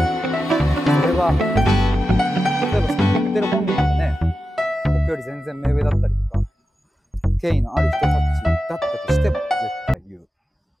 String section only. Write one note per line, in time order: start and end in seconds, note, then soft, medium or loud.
0.00 1.64 E3 medium
0.00 1.64 C4 medium
0.00 1.64 D4 medium
0.00 1.64 F#4 medium
1.66 3.76 D3 medium
1.66 3.76 A3 medium
1.66 3.76 B3 medium
1.66 3.76 G5 loud